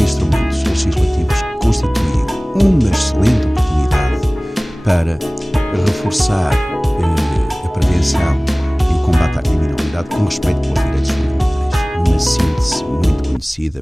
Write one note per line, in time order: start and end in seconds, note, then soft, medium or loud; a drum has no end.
0.00 1.26 C#2 loud
0.00 1.60 C#3 medium
0.00 1.61 G#3 medium
0.00 1.62 B3 medium
0.00 1.63 D#4 medium
0.00 1.64 E4 medium
0.00 0.02 F#4 medium
0.00 0.96 F#4 loud
0.00 1.65 G#4 loud
0.00 0.95 D#5 medium
0.00 shaker medium
0.20 closed hi-hat medium
0.32 0.49 E3 medium
0.32 0.49 D#4 medium
0.32 0.94 E4 medium
0.32 0.49 G#4 loud
0.32 kick loud
0.32 closed hi-hat medium
0.32 high woodblock medium
0.32 shaker medium
0.52 snare soft
0.65 snare loud
0.65 closed hi-hat medium
0.65 shaker medium
0.96 1.26 F#4 medium
0.96 kick loud
0.96 open hi-hat medium
0.96 shaker medium
1.29 1.50 E3 loud
1.29 1.50 D#4 loud
1.29 1.50 G#4 loud
1.29 1.79 G#4 medium
1.29 kick loud
1.29 closed hi-hat loud
1.29 shaker medium
1.60 2.03 B1 medium
1.60 2.11 C#3 medium
1.60 2.12 G#3 medium
1.60 2.12 B3 medium
1.60 2.12 D#4 medium
1.60 2.13 E4 medium
1.60 kick medium
1.60 closed hi-hat medium
1.60 shaker soft
1.65 2.13 G#4 medium
1.83 2.57 B4 medium
1.95 snare loud
1.95 closed hi-hat medium
1.95 shaker medium
2.14 kick loud
2.26 2.52 C#3 medium
2.26 2.52 G#3 medium
2.26 2.53 B3 medium
2.26 2.53 D#4 medium
2.26 2.54 E4 medium
2.26 closed hi-hat medium
2.26 high woodblock medium
2.26 shaker medium
2.30 2.54 F#4 medium
2.58 3.91 C#2 loud
2.58 2.95 C#3 medium
2.58 2.96 A3 medium
2.58 2.96 D#4 medium
2.58 2.97 F#4 medium
2.58 kick loud
2.58 closed hi-hat loud
2.58 shaker medium
2.63 2.98 G#4 medium
2.81 closed hi-hat medium
2.91 3.07 D#3 medium
2.91 3.07 C#4 medium
2.91 3.55 D#4 medium
2.91 3.07 G#4 medium
2.91 closed hi-hat medium
2.91 high woodblock medium
2.91 shaker medium
3.12 3.82 C#3 medium
3.12 3.82 A3 medium
3.12 3.83 D#4 medium
3.12 3.83 F#4 medium
3.16 3.84 G#4 loud
3.25 snare loud
3.25 closed hi-hat medium
3.25 shaker medium
3.57 4.06 F#4 medium
3.57 kick loud
3.57 open hi-hat medium
3.57 shaker medium
3.91 4.16 B1 loud
3.91 4.12 D#3 loud
3.91 4.12 C#4 medium
3.91 4.12 G#4 loud
3.91 kick loud
3.91 closed hi-hat medium
3.91 shaker medium
4.09 4.89 C#3 medium
4.09 4.89 A3 medium
4.09 4.90 D#4 medium
4.09 4.91 F#4 medium
4.13 4.91 G#4 loud
4.23 kick medium
4.23 closed hi-hat medium
4.23 shaker soft
4.56 snare loud
4.56 closed hi-hat loud
4.56 shaker medium
4.89 closed hi-hat medium
4.89 high woodblock medium
4.89 shaker medium
5.20 5.56 C#3 medium
5.20 5.57 A3 medium
5.20 5.57 D#4 medium
5.20 5.58 F#4 medium
5.20 closed hi-hat loud
5.20 shaker medium
5.24 5.59 G#4 medium
5.42 closed hi-hat medium
5.54 5.71 D#3 medium
5.54 5.71 C#4 medium
5.54 6.16 D#4 medium
5.54 5.71 G#4 loud
5.54 kick loud
5.54 closed hi-hat medium
5.54 high woodblock medium
5.54 shaker medium
5.72 6.42 C#3 medium
5.72 6.43 A3 medium
5.72 6.43 D#4 medium
5.72 6.44 F#4 medium
5.72 snare soft
5.77 6.45 A4 loud
5.86 snare loud
5.86 closed hi-hat medium
5.86 shaker medium
6.06 high woodblock medium
6.18 6.49 F#4 medium
6.18 kick loud
6.18 open hi-hat medium
6.18 shaker medium
6.50 6.71 D#3 medium
6.50 6.71 C#4 loud
6.50 6.71 G#4 loud
6.50 7.00 G#4 medium
6.50 kick loud
6.50 closed hi-hat loud
6.50 shaker medium
6.69 7.49 C#3 medium
6.69 7.50 A3 medium
6.69 7.50 D#4 medium
6.69 7.51 F#4 medium
6.73 7.52 B4 medium
6.84 kick medium
6.84 closed hi-hat medium
6.84 shaker soft
7.03 7.78 A4 medium
7.03 7.16 D#5 medium
7.03 high woodblock medium
7.17 7.49 G#5 medium
7.17 snare loud
7.17 closed hi-hat loud
7.17 shaker medium
7.36 kick loud
7.50 7.69 F#5 medium
7.50 closed hi-hat medium
7.50 high woodblock medium
7.50 shaker medium
7.70 7.82 D#5 medium
7.80 9.09 C#2 loud
7.80 8.76 C#3 medium
7.80 8.77 G#3 medium
7.80 8.77 B3 medium
7.80 8.78 E4 medium
7.80 8.77 D#5 medium
7.80 kick loud
7.80 closed hi-hat loud
7.80 crash loud
7.80 shaker medium
7.85 8.78 F#4 loud
8.03 closed hi-hat medium
8.14 8.32 D#3 medium
8.14 8.32 B3 medium
8.14 8.76 E4 medium
8.14 8.32 F#4 loud
8.14 closed hi-hat medium
8.14 high woodblock medium
8.14 shaker medium
8.47 snare loud
8.47 closed hi-hat medium
8.47 shaker medium
8.79 9.29 F#4 medium
8.79 kick loud
8.79 open hi-hat medium
8.79 shaker medium
9.13 9.38 B1 loud
9.13 9.34 E3 medium
9.13 9.34 D#4 loud
9.13 9.34 G#4 loud
9.13 kick loud
9.13 closed hi-hat loud
9.13 shaker medium
9.42 9.93 C#3 medium
9.42 9.94 G#3 medium
9.42 9.94 B3 medium
9.42 9.95 D#4 medium
9.42 9.95 E4 medium
9.42 kick medium
9.42 closed hi-hat medium
9.42 shaker medium
9.47 9.96 F#4 medium
9.78 snare loud
9.78 closed hi-hat medium
9.78 shaker medium
10.09 10.35 C#3 medium
10.09 10.35 G#3 medium
10.09 10.36 B3 medium
10.09 10.36 D#4 medium
10.09 10.37 E4 medium
10.09 closed hi-hat medium
10.09 high woodblock medium
10.09 shaker medium
10.14 10.37 G#4 loud
10.41 11.70 C#2 loud
10.41 11.37 C#3 medium
10.41 11.37 G#3 medium
10.41 11.38 B3 medium
10.41 11.39 E4 medium
10.41 11.38 D#5 medium
10.41 closed hi-hat loud
10.41 shaker medium
10.45 11.39 F#4 loud
10.63 closed hi-hat medium
10.76 10.93 E3 medium
10.76 10.93 D#4 medium
10.76 11.37 E4 medium
10.76 10.93 G#4 loud
10.76 kick loud
10.76 closed hi-hat medium
10.76 high woodblock medium
10.76 shaker medium
10.96 snare soft
11.08 snare loud
11.08 closed hi-hat medium
11.08 shaker medium
11.40 11.70 F#4 medium
11.40 kick loud
11.40 open hi-hat medium
11.40 shaker medium
11.72 11.93 E3 loud
11.72 11.93 D#4 loud
11.72 11.93 G#4 loud
11.72 12.23 G#4 medium
11.72 kick loud
11.72 closed hi-hat loud
11.72 shaker medium
12.03 12.46 B1 medium
12.03 12.54 C#3 medium
12.03 12.55 G#3 medium
12.03 12.55 B3 medium
12.03 12.56 D#4 medium
12.03 12.56 E4 medium
12.03 kick medium
12.03 closed hi-hat medium
12.03 shaker soft
12.08 12.57 G#4 medium
12.27 13.01 B4 medium
12.39 snare loud
12.39 closed hi-hat medium
12.39 shaker medium
12.58 kick loud
12.69 12.95 C#3 medium
12.69 12.96 G#3 medium
12.69 12.96 B3 medium
12.69 12.97 D#4 medium
12.69 12.97 E4 medium
12.69 closed hi-hat medium
12.69 high woodblock medium
12.69 shaker medium
12.74 12.98 F#4 medium
13.02 13.37 C#2 loud
13.02 13.37 C#3 medium
13.02 13.37 A3 medium
13.02 13.37 D#4 medium
13.02 13.37 F#4 medium
13.02 kick loud
13.02 closed hi-hat loud
13.02 shaker medium
13.06 13.37 G#4 medium
13.24 closed hi-hat medium